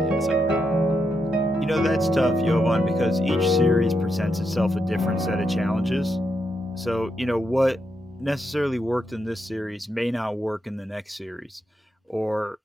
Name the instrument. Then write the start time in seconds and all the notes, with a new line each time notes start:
harp
Already playing: E2 E3 B3 E4 G#4 D#5
0.10 G#3 C#5
0.30 E4 D#5
0.49 C#2 G#4 C#5 E5
0.71 E3
0.90 E4
1.11 E3
1.33 G#3 D#5
1.54 E4
1.76 F#2 E4 F#4 C#5
2.00 E3
2.22 B3 D#5
2.47 E3 C#5
2.74 F#3 B4
3.02 B3
3.29 F#2 E4 F#4 A#4
3.58 E3
3.87 C#4
4.22 E3
4.57 F#3
4.93 B1 C#4
5.01 F#2
5.06 F#3
5.10 B3
5.15 D#4
5.20 F#4
5.25 B4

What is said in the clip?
in the second round? You know, that's tough, Jovan, because each series presents itself a different set of challenges. So, you know, what necessarily worked in this series may not work in the next series. Or,